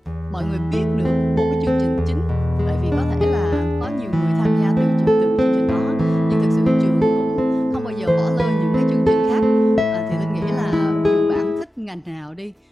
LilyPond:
\new Staff \with { instrumentName = "Nylon-string guitar" } { \time 3/4 \key a \minor \tempo 4 = 95 << { r2. | r2. | r2. | r2. |
r8 c''8 b'4 a'4 | e''2. | } \\ { e,8 e8 a8 c'8 a'8 c'8 | e,8 b,8 gis8 d'8 gis'8 d'8 | a,8 e8 a8 c'8 a'8 c'8 | a,8 e8 a8 c'8 a'8 c'8 |
a,8 e8 a8 c'8 a8 c'8 | a,8 e8 gis8 e'8 gis'8 e'8 | } >> }